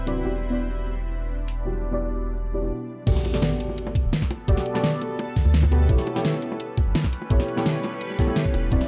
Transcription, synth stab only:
0.00 0.06 C4 medium
0.00 0.07 E4 medium
0.00 0.07 F#4 medium
0.00 0.07 B4 medium
0.00 0.08 D5 loud
0.06 0.22 C4 medium
0.06 0.22 E4 medium
0.06 0.23 F#4 medium
0.06 0.23 B4 medium
0.06 0.23 D5 loud
0.24 0.49 B3 medium
0.24 0.49 E4 medium
0.24 0.49 F#4 medium
0.24 0.49 G4 medium
0.24 0.49 D5 medium
0.50 1.63 B3 medium
0.50 1.63 E4 medium
0.50 1.64 F#4 medium
0.50 1.64 G4 medium
0.50 1.64 D5 medium
1.65 1.90 B3 medium
1.65 1.90 E4 medium
1.65 1.90 F#4 medium
1.65 1.90 G4 medium
1.65 1.90 D5 medium
1.91 2.51 B3 medium
1.91 2.52 E4 medium
1.91 2.52 F#4 medium
1.91 2.52 G4 medium
1.91 2.52 D5 loud
2.53 2.61 B3 medium
2.53 2.61 E4 medium
2.53 2.61 F#4 medium
2.53 2.61 G4 medium
2.53 2.61 D5 medium
2.62 2.71 B3 medium
2.62 2.71 E4 medium
2.62 2.72 F#4 medium
2.62 2.72 G4 medium
2.62 2.72 D5 medium
3.06 3.31 B3 medium
3.06 3.31 F#4 medium
3.06 3.31 G4 medium
3.06 3.32 A4 medium
3.06 3.32 D5 medium
3.32 4.45 B3 medium
3.32 4.46 F#4 medium
3.32 4.46 G4 medium
3.32 4.46 A4 medium
3.32 4.47 D5 medium
4.47 4.72 B3 medium
4.47 4.72 F#4 medium
4.47 4.73 G4 medium
4.47 4.73 A4 medium
4.47 4.73 D5 loud
4.74 5.34 B3 loud
4.74 5.34 F#4 medium
4.74 5.34 G4 medium
4.74 5.35 A4 medium
4.74 5.35 D5 loud
5.71 5.87 B3 loud
5.71 5.87 F#4 medium
5.71 5.87 G4 medium
5.71 5.87 A4 medium
5.71 5.87 B4 loud
5.89 6.14 B3 medium
5.89 6.14 E4 medium
5.89 6.14 G4 medium
5.89 6.14 A4 medium
5.89 6.14 C#5 medium
6.15 7.28 B3 medium
6.15 7.28 E4 medium
6.15 7.28 G4 medium
6.15 7.29 A4 medium
6.15 7.29 C#5 medium
7.30 7.55 B3 medium
7.30 7.55 E4 medium
7.30 7.55 G4 medium
7.30 7.55 A4 medium
7.30 7.55 C#5 loud
7.56 8.16 B3 loud
7.56 8.16 E4 medium
7.56 8.17 G4 medium
7.56 8.17 A4 medium
7.56 8.17 C#5 loud
8.19 8.25 B3 medium
8.19 8.26 E4 medium
8.19 8.26 G4 medium
8.19 8.26 A4 medium
8.19 8.26 C#5 medium
8.27 8.69 B3 medium
8.27 8.69 E4 medium
8.27 8.70 G4 medium
8.27 8.70 A4 medium
8.27 8.70 C#5 medium
8.71 8.88 C4 medium
8.71 8.88 E4 medium
8.71 8.88 F#4 medium
8.71 8.88 B4 medium
8.71 8.88 D5 medium

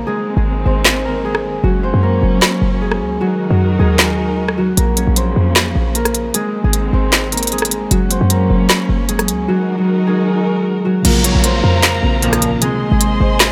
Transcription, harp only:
0.00 1.05 A#3 medium
0.00 0.66 C4 medium
0.00 0.74 F#4 medium
0.00 1.04 A#4 medium
0.00 0.65 C5 medium
0.07 0.36 G#3 medium
0.07 0.36 G#4 loud
0.37 1.24 G#3 medium
0.37 1.24 G#4 medium
0.66 1.84 C4 medium
0.66 1.83 C5 medium
1.05 2.03 A#3 medium
1.05 2.02 A#4 medium
1.25 1.69 G#3 medium
1.25 2.81 G#4 medium
1.64 3.20 F#3 medium
1.64 3.20 F#4 medium
1.83 4.84 C4 medium
1.83 3.81 C5 medium
2.03 4.78 A#3 medium
2.03 4.15 A#4 medium
2.81 3.26 G#3 medium
2.81 3.79 G#4 medium
3.21 3.50 F#3 medium
3.21 3.50 F#4 medium
3.50 4.57 F#3 medium
3.50 4.57 F#4 medium
3.79 4.82 G#3 medium
3.79 6.07 G#4 medium
4.58 4.82 F#3 medium
4.58 7.01 F#4 medium
4.78 5.95 A#3 medium
4.78 5.95 A#4 medium
4.97 5.23 C#4 medium
4.97 5.23 C#5 medium
5.17 6.93 C4 medium
5.17 6.93 C5 medium
5.95 7.33 A#3 medium
5.95 7.32 A#4 medium
6.34 6.64 G#3 medium
6.34 6.64 G#4 loud
6.64 7.52 G#3 medium
6.64 7.52 G#4 medium
6.93 8.11 C4 medium
6.93 8.10 C5 medium
7.32 8.31 A#3 medium
7.32 8.30 A#4 medium
7.52 7.96 G#3 medium
7.52 9.08 G#4 medium
7.91 9.48 F#3 medium
7.91 9.48 F#4 medium
8.11 11.11 C4 medium
8.11 10.09 C5 medium
8.30 11.05 A#3 medium
8.30 10.42 A#4 medium
9.09 9.53 G#3 medium
9.09 10.06 G#4 medium
9.48 9.78 F#3 medium
9.48 9.77 F#4 medium
9.78 10.85 F#3 medium
9.78 10.85 F#4 medium
10.07 11.10 G#3 medium
10.07 12.34 G#4 medium
10.85 11.10 F#3 medium
10.85 13.29 F#4 medium
11.05 12.23 A#3 medium
11.05 12.22 A#4 medium
11.24 11.50 C#4 medium
11.24 11.50 C#5 medium
11.44 13.21 C4 medium
11.44 13.20 C5 loud
12.22 13.51 A#3 medium
12.22 13.51 A#4 medium
12.62 12.91 G#3 medium
12.62 12.91 G#4 loud
12.92 13.51 G#3 medium
12.92 13.51 G#4 medium
13.21 13.51 C4 medium
13.21 13.51 C5 medium

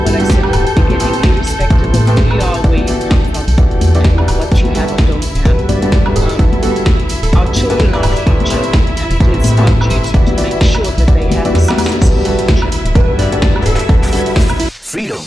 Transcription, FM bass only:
0.06 0.50 G2 loud
0.53 0.64 D1 loud
0.77 0.87 A1 loud
1.61 1.78 E1 medium
1.84 1.92 A1 medium
1.94 2.37 A2 loud
2.41 2.51 G1 loud
2.64 2.75 E1 loud
3.48 3.66 B1 medium
3.71 3.79 E1 medium
3.81 4.25 E2 loud
4.28 4.39 D1 loud
4.52 4.62 G1 medium
5.35 5.53 D1 medium
5.59 5.67 G1 medium
5.69 6.12 G2 loud
6.16 6.26 D1 loud
6.39 6.50 G1 loud
7.23 7.41 D1 medium
7.46 7.54 G1 medium
7.56 8.00 G2 loud
8.03 8.14 D1 loud
8.27 8.37 A1 loud
9.11 9.28 E1 loud
9.34 9.42 A1 medium
9.44 9.87 A2 loud
9.91 10.01 G1 loud
10.14 10.25 E1 loud
10.98 11.16 B1 medium
11.21 11.29 E1 medium
11.31 11.42 G1 medium
11.55 11.65 E2 loud
12.02 12.12 G1 loud
12.85 13.03 D1 medium
13.09 13.17 G1 medium
13.19 13.62 G2 loud
13.66 13.76 D1 loud
13.89 14.00 G1 loud

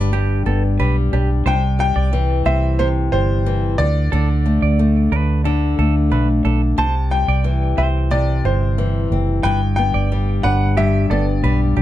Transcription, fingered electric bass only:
0.00 0.42 G1 medium
0.46 0.77 G1 medium
0.80 1.10 B1 medium
1.13 1.44 B1 medium
1.46 1.92 C2 medium
1.96 2.42 C2 medium
2.46 3.08 C2 medium
3.12 3.75 G1 medium
3.79 4.09 D2 medium
4.13 4.58 D2 medium
4.62 5.08 D2 medium
5.12 5.74 D2 medium
5.79 6.09 D2 medium
6.12 6.42 B1 medium
6.45 6.76 B1 medium
6.78 7.24 C2 medium
7.28 7.74 C2 medium
7.78 8.40 C2 medium
8.44 9.07 G1 medium
9.11 9.42 F#1 medium
9.44 9.90 G1 loud
9.94 10.40 G1 medium
10.44 11.07 G1 medium
11.10 11.41 G1 medium
11.44 11.74 B1 medium
11.77 11.81 B1 medium

